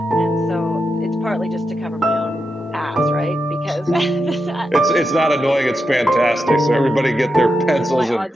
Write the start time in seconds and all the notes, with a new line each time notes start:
Already playing: A2 A#4 A#5
0.11 E3 A4 A5
2.02 E5 E6
2.96 D3 D5 D6
3.87 F3
4.75 D5 D6
6.07 C5 C6
6.48 D3 A#4 A#5
7.35 F3 A4 A5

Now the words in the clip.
And so it's partly just to cover my own ass, right? Because uh, it's it's not annoying, it's fantastic. So everybody get their pencils and